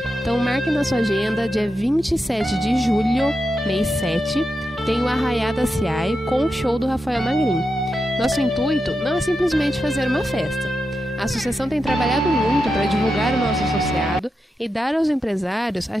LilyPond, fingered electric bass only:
\new Staff \with { instrumentName = "Fingered electric bass" } { \clef bass \time 6/8 \key d \mixolydian \tempo 4. = 51 c,2. | d,2. | d,2. | c,2. |
c,2. | d,4 d,4 d,8 d,8 | }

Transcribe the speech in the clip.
Então, marque na sua agenda, dia 27 de julho, mês 7, tem o Arraiá da CI com o show do Rafael Magrin. Nosso intuito não é simplesmente fazer uma festa. A associação tem trabalhado muito para divulgar o nosso associado e dar aos empresários a